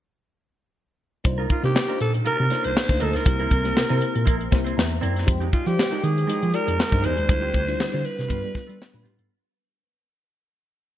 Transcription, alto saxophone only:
1.51 F4
1.65 G4
2.01 A4
2.26 A#4
2.65 C5
3.02 A4
3.16 A#4
5.53 F4
5.67 G4
6.04 G#4
6.54 A#4
7.05 C5
8.06 B4

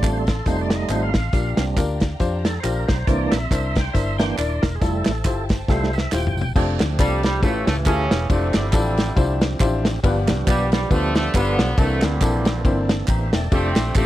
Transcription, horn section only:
6.99 G3
7.24 G3
7.42 C#3 E3 A3
7.68 A3
7.86 C#3 E3 G3 C#4
8.30 C3 D3 A3
8.56 C3 D3 G3
10.48 G3
10.72 G3
10.91 D3 F3 A3
11.16 A3
11.35 D3 F3 B3
11.78 D3 E3 A3
12.04 A#2 E3 G3
13.53 G3 A3 C4
13.96 G3 A3 C4

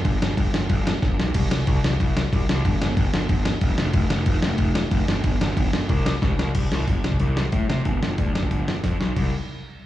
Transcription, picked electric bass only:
0.05 G1
0.22 G1
0.37 G1
0.55 G1
0.70 G1
1.03 G1
1.19 B1
1.35 C2
1.51 C2
1.68 C2
1.84 C2
2.01 C2
2.33 C2
2.51 C2
2.65 G1
2.82 G1
2.98 G1
3.14 G1
3.30 G1
3.62 E1
3.78 F1
3.94 F1
4.11 F1
4.26 F1
4.44 F1
4.59 F1
4.92 F1
5.08 G1
5.24 G1
5.41 G1
5.57 G1
5.73 G1
5.90 C2
6.22 C2
6.39 C2
6.55 C2
6.72 C2
6.87 G1
7.04 C2
7.20 C2
7.53 A2
7.70 C3
7.86 G1
8.02 G1
8.18 D2
8.34 G1
8.52 G1
8.84 F2
9.00 B1
9.17 C2

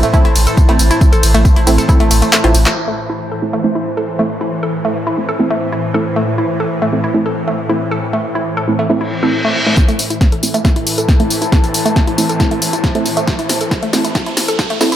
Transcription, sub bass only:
0.25 A1
0.36 A1
0.69 A1
0.79 A1
1.13 A1
1.23 A1
1.34 A1
1.56 A1
1.67 A1
2.00 A1
2.11 A1
2.44 A1
2.55 A1

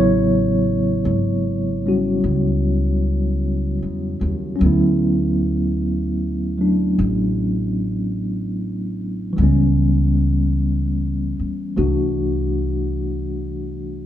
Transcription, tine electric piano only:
Already playing: C#3 F#3 B3 E4 C#5
1.86 G3 C#4 F#4
4.56 F#3 C#4
4.63 B3 E4
6.58 F#3 A3 D4
9.33 E3 G3
9.40 B3 C#4
11.77 E3 A3 D4 F#4

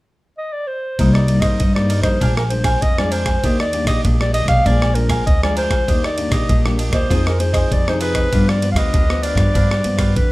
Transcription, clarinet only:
0.38 D#5
0.53 D5
0.68 C5
1.14 D5
1.41 D#5
1.75 D5
2.03 C5
2.37 A#4
2.50 C5
2.82 D#5
2.99 D5
3.12 C5
3.60 D5
3.88 D#5
4.21 D5
4.34 D#5
4.49 F5
4.66 D5
4.95 A#4
5.27 D#5
5.44 D5
5.58 C5
6.05 D5
6.33 D#5
6.94 C5
7.28 A#4
7.40 C5
7.73 D5
7.89 C5
8.02 B4
8.49 D5
8.72 F5
8.78 D#5
9.23 D5
10.17 B4

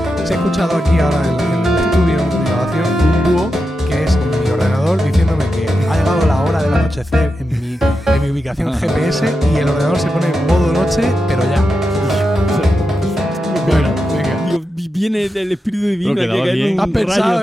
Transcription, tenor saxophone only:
0.06 D4
0.34 C4
0.60 E4
1.40 E4
1.65 F4
2.19 E4
2.46 D#4
2.72 F4
5.82 A3
5.93 D4
6.07 F4
6.22 E4
6.35 C4
6.47 A#3
6.60 D4
6.75 A#3
7.13 A#3
7.81 C#4
8.06 C#4
8.88 C3
9.42 D3
9.95 E3
10.22 D3
10.49 C3
10.74 E3
11.02 F3
11.56 G3
12.10 G#3
12.36 G3
12.63 F3
13.17 E3
13.71 D3
13.90 D#3
13.96 E3

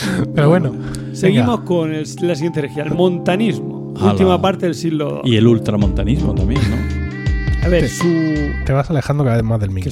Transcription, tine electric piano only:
0.01 C3 A3 D4
0.05 D#4 C5
0.34 C3 A3 D4
0.39 D#4 G4
2.18 G5
2.42 A5
2.76 G5
2.88 C#3 G#3 D#4
2.93 F4 C5
3.25 C#3 G#3 D#4
3.30 F4 G#4
5.43 C#3 G#3 D#4
5.47 F4 C5
5.79 C3 G3 D4
5.84 D#4 A4
6.15 C3 G3 D4
6.19 D#4 G4

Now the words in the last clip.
Pero bueno. Seguimos con el- la siguiente herejía, el montanismo, Ala. última parte del siglo II. Y el ultramontanismo también, ¿no? A ver, Te- su. Te vas alejando cada vez más del Que micro.